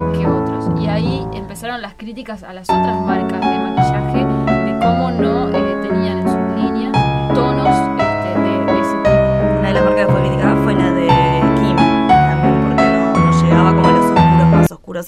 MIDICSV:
0, 0, Header, 1, 2, 480
1, 0, Start_track
1, 0, Tempo, 405405
1, 310, Time_signature, 3, 2, 24, 8
1, 3199, Tempo, 366077
1, 4159, Tempo, 354191
1, 8479, Tempo, 348432
1, 12799, Tempo, 332594
1, 15199, Tempo, 345622
1, 19705, End_track
2, 0, Start_track
2, 0, Title_t, "Grand piano"
2, 0, Program_c, 0, 0
2, 0, Note_on_c, 0, 40, 40
2, 0, Note_on_c, 0, 56, 31
2, 0, Note_on_c, 0, 59, 31
2, 0, Note_on_c, 0, 64, 31
2, 0, Note_on_c, 0, 71, 53
2, 70, Control_c, 0, 64, 127
2, 257, Note_off_c, 0, 56, 0
2, 265, Note_off_c, 0, 59, 0
2, 267, Note_off_c, 0, 64, 0
2, 294, Note_on_c, 0, 69, 48
2, 296, Note_off_c, 0, 40, 0
2, 300, Note_off_c, 0, 71, 0
2, 312, Note_on_c, 0, 64, 27
2, 313, Note_on_c, 0, 61, 27
2, 317, Note_on_c, 0, 45, 33
2, 329, Control_c, 0, 64, 0
2, 594, Control_c, 0, 64, 127
2, 648, Note_off_c, 0, 45, 0
2, 693, Note_off_c, 0, 61, 0
2, 693, Note_off_c, 0, 64, 0
2, 787, Note_on_c, 0, 40, 35
2, 1129, Note_off_c, 0, 40, 0
2, 1254, Note_on_c, 0, 33, 37
2, 1287, Control_c, 0, 64, 0
2, 1597, Note_off_c, 0, 33, 0
2, 1981, Control_c, 0, 64, 127
2, 2716, Note_off_c, 0, 69, 0
2, 2738, Control_c, 0, 64, 0
2, 3186, Note_on_c, 0, 81, 85
2, 3192, Note_on_c, 0, 42, 49
2, 3472, Control_c, 0, 64, 127
2, 3668, Note_off_c, 0, 42, 0
2, 3686, Note_on_c, 0, 57, 37
2, 3697, Note_on_c, 0, 61, 40
2, 3703, Note_on_c, 0, 66, 45
2, 4112, Note_off_c, 0, 57, 0
2, 4118, Note_off_c, 0, 61, 0
2, 4121, Note_off_c, 0, 66, 0
2, 4142, Note_on_c, 0, 80, 79
2, 4153, Note_off_c, 0, 81, 0
2, 4155, Note_on_c, 0, 57, 38
2, 4172, Control_c, 0, 64, 0
2, 4173, Note_on_c, 0, 61, 37
2, 4173, Note_on_c, 0, 66, 43
2, 4584, Note_off_c, 0, 57, 0
2, 4594, Note_off_c, 0, 61, 0
2, 4594, Note_off_c, 0, 66, 0
2, 4616, Note_on_c, 0, 78, 76
2, 4625, Note_off_c, 0, 80, 0
2, 4625, Note_on_c, 0, 37, 49
2, 4862, Control_c, 0, 64, 127
2, 5087, Note_off_c, 0, 37, 0
2, 5115, Note_on_c, 0, 61, 43
2, 5122, Note_on_c, 0, 57, 39
2, 5127, Note_on_c, 0, 66, 47
2, 5545, Note_off_c, 0, 61, 0
2, 5548, Note_off_c, 0, 57, 0
2, 5551, Note_off_c, 0, 66, 0
2, 5568, Note_on_c, 0, 76, 77
2, 5579, Note_off_c, 0, 78, 0
2, 5587, Note_on_c, 0, 57, 39
2, 5591, Note_on_c, 0, 66, 38
2, 5593, Note_on_c, 0, 61, 37
2, 5602, Control_c, 0, 64, 0
2, 6010, Note_off_c, 0, 57, 0
2, 6012, Note_off_c, 0, 66, 0
2, 6013, Note_off_c, 0, 61, 0
2, 6033, Note_on_c, 0, 77, 82
2, 6047, Note_off_c, 0, 76, 0
2, 6053, Note_on_c, 0, 41, 53
2, 6273, Control_c, 0, 64, 127
2, 6525, Note_off_c, 0, 41, 0
2, 6533, Note_on_c, 0, 61, 40
2, 6540, Note_on_c, 0, 56, 45
2, 6542, Note_on_c, 0, 68, 45
2, 6989, Note_off_c, 0, 61, 0
2, 6993, Note_off_c, 0, 56, 0
2, 6994, Note_off_c, 0, 68, 0
2, 7014, Note_on_c, 0, 73, 67
2, 7032, Note_off_c, 0, 77, 0
2, 7035, Note_on_c, 0, 61, 37
2, 7037, Note_on_c, 0, 56, 39
2, 7048, Note_on_c, 0, 68, 41
2, 7058, Control_c, 0, 64, 0
2, 7468, Note_off_c, 0, 61, 0
2, 7469, Note_off_c, 0, 56, 0
2, 7475, Note_off_c, 0, 68, 0
2, 7494, Note_on_c, 0, 42, 56
2, 7737, Control_c, 0, 64, 127
2, 7965, Note_off_c, 0, 42, 0
2, 7976, Note_on_c, 0, 57, 40
2, 7986, Note_on_c, 0, 61, 41
2, 7987, Note_on_c, 0, 66, 45
2, 8421, Note_off_c, 0, 57, 0
2, 8427, Note_off_c, 0, 61, 0
2, 8427, Note_off_c, 0, 66, 0
2, 8464, Note_on_c, 0, 57, 37
2, 8465, Note_on_c, 0, 61, 36
2, 8475, Note_on_c, 0, 66, 40
2, 8490, Control_c, 0, 64, 0
2, 8707, Note_off_c, 0, 73, 0
2, 8901, Note_off_c, 0, 57, 0
2, 8902, Note_off_c, 0, 61, 0
2, 8907, Note_off_c, 0, 66, 0
2, 8916, Note_on_c, 0, 80, 96
2, 8940, Note_on_c, 0, 37, 53
2, 9200, Control_c, 0, 64, 127
2, 9402, Note_off_c, 0, 37, 0
2, 9410, Note_on_c, 0, 56, 47
2, 9419, Note_on_c, 0, 61, 47
2, 9419, Note_on_c, 0, 64, 44
2, 9865, Note_off_c, 0, 56, 0
2, 9870, Note_off_c, 0, 61, 0
2, 9870, Note_off_c, 0, 64, 0
2, 9897, Note_on_c, 0, 78, 84
2, 9902, Note_off_c, 0, 80, 0
2, 9903, Note_on_c, 0, 56, 40
2, 9915, Note_on_c, 0, 61, 43
2, 9925, Note_on_c, 0, 64, 45
2, 9941, Control_c, 0, 64, 0
2, 10346, Note_off_c, 0, 56, 0
2, 10352, Note_off_c, 0, 61, 0
2, 10358, Note_off_c, 0, 64, 0
2, 10369, Note_on_c, 0, 76, 89
2, 10392, Note_off_c, 0, 78, 0
2, 10393, Note_on_c, 0, 44, 58
2, 10624, Control_c, 0, 64, 127
2, 10857, Note_off_c, 0, 44, 0
2, 10862, Note_on_c, 0, 56, 45
2, 10869, Note_on_c, 0, 61, 44
2, 10882, Note_on_c, 0, 64, 53
2, 11299, Note_off_c, 0, 56, 0
2, 11303, Note_off_c, 0, 61, 0
2, 11310, Note_off_c, 0, 64, 0
2, 11313, Note_on_c, 0, 73, 72
2, 11338, Note_off_c, 0, 76, 0
2, 11339, Note_on_c, 0, 56, 44
2, 11341, Note_on_c, 0, 61, 39
2, 11352, Note_on_c, 0, 64, 50
2, 11368, Control_c, 0, 64, 0
2, 11782, Note_off_c, 0, 56, 0
2, 11783, Note_off_c, 0, 61, 0
2, 11790, Note_off_c, 0, 64, 0
2, 11819, Note_off_c, 0, 73, 0
2, 11821, Note_on_c, 0, 75, 94
2, 11837, Note_on_c, 0, 36, 56
2, 12055, Control_c, 0, 64, 127
2, 12298, Note_off_c, 0, 36, 0
2, 12306, Note_on_c, 0, 56, 43
2, 12320, Note_on_c, 0, 63, 52
2, 12745, Note_off_c, 0, 56, 0
2, 12753, Note_off_c, 0, 63, 0
2, 12788, Note_off_c, 0, 75, 0
2, 12790, Note_on_c, 0, 72, 81
2, 12801, Note_on_c, 0, 56, 44
2, 12808, Note_on_c, 0, 63, 53
2, 12810, Control_c, 0, 64, 0
2, 13229, Note_off_c, 0, 56, 0
2, 13233, Note_off_c, 0, 63, 0
2, 13274, Note_on_c, 0, 37, 61
2, 13543, Control_c, 0, 64, 127
2, 13734, Note_off_c, 0, 37, 0
2, 13756, Note_on_c, 0, 56, 53
2, 13768, Note_on_c, 0, 61, 50
2, 13781, Note_on_c, 0, 64, 58
2, 14200, Note_off_c, 0, 56, 0
2, 14207, Note_off_c, 0, 61, 0
2, 14214, Note_off_c, 0, 64, 0
2, 14253, Note_on_c, 0, 56, 45
2, 14265, Note_on_c, 0, 61, 45
2, 14266, Control_c, 0, 64, 0
2, 14275, Note_on_c, 0, 64, 52
2, 14488, Note_off_c, 0, 72, 0
2, 14681, Note_off_c, 0, 56, 0
2, 14688, Note_off_c, 0, 61, 0
2, 14693, Note_off_c, 0, 64, 0
2, 14722, Note_on_c, 0, 81, 102
2, 14742, Note_on_c, 0, 37, 61
2, 14975, Control_c, 0, 64, 127
2, 15191, Note_on_c, 0, 57, 57
2, 15193, Note_off_c, 0, 37, 0
2, 15202, Note_on_c, 0, 64, 59
2, 15205, Note_on_c, 0, 61, 51
2, 15635, Note_off_c, 0, 57, 0
2, 15641, Note_off_c, 0, 64, 0
2, 15643, Note_off_c, 0, 61, 0
2, 15687, Note_off_c, 0, 81, 0
2, 15693, Note_on_c, 0, 80, 102
2, 15705, Control_c, 0, 64, 0
2, 15705, Note_on_c, 0, 57, 53
2, 15717, Note_on_c, 0, 61, 50
2, 15726, Note_on_c, 0, 64, 56
2, 16125, Note_off_c, 0, 57, 0
2, 16132, Note_off_c, 0, 61, 0
2, 16132, Note_on_c, 0, 78, 109
2, 16137, Note_off_c, 0, 64, 0
2, 16150, Note_on_c, 0, 38, 65
2, 16166, Note_off_c, 0, 80, 0
2, 16447, Control_c, 0, 64, 127
2, 16601, Note_off_c, 0, 38, 0
2, 16604, Note_on_c, 0, 57, 59
2, 16618, Note_on_c, 0, 61, 53
2, 16626, Note_on_c, 0, 66, 58
2, 17040, Note_off_c, 0, 57, 0
2, 17047, Note_off_c, 0, 61, 0
2, 17052, Note_off_c, 0, 66, 0
2, 17081, Note_off_c, 0, 78, 0
2, 17086, Note_on_c, 0, 76, 98
2, 17096, Note_on_c, 0, 61, 54
2, 17097, Note_on_c, 0, 57, 56
2, 17102, Note_on_c, 0, 66, 56
2, 17106, Control_c, 0, 64, 0
2, 17569, Note_off_c, 0, 61, 0
2, 17570, Note_off_c, 0, 57, 0
2, 17573, Note_off_c, 0, 66, 0
2, 17598, Note_on_c, 0, 85, 104
2, 17617, Note_off_c, 0, 76, 0
2, 17625, Note_on_c, 0, 40, 68
2, 17843, Control_c, 0, 64, 127
2, 18081, Note_off_c, 0, 40, 0
2, 18097, Note_on_c, 0, 56, 57
2, 18106, Note_on_c, 0, 59, 53
2, 18108, Note_on_c, 0, 64, 67
2, 18520, Note_off_c, 0, 56, 0
2, 18525, Note_off_c, 0, 59, 0
2, 18526, Note_off_c, 0, 64, 0
2, 18553, Note_off_c, 0, 85, 0
2, 18555, Note_on_c, 0, 83, 104
2, 18567, Note_on_c, 0, 56, 55
2, 18569, Note_on_c, 0, 59, 56
2, 18576, Note_on_c, 0, 64, 61
2, 18582, Control_c, 0, 64, 0
2, 18991, Note_off_c, 0, 56, 0
2, 18993, Note_off_c, 0, 59, 0
2, 18997, Note_off_c, 0, 64, 0
2, 19006, Note_on_c, 0, 81, 109
2, 19014, Note_on_c, 0, 40, 73
2, 19032, Note_off_c, 0, 83, 0
2, 19265, Control_c, 0, 64, 127
2, 19490, Note_off_c, 0, 40, 0
2, 19511, Note_on_c, 0, 56, 61
2, 19528, Note_on_c, 0, 62, 56
2, 19532, Note_on_c, 0, 65, 68
2, 19705, Note_off_c, 0, 56, 0
2, 19705, Note_off_c, 0, 62, 0
2, 19705, Note_off_c, 0, 65, 0
2, 19705, Note_off_c, 0, 81, 0
2, 19705, End_track
0, 0, End_of_file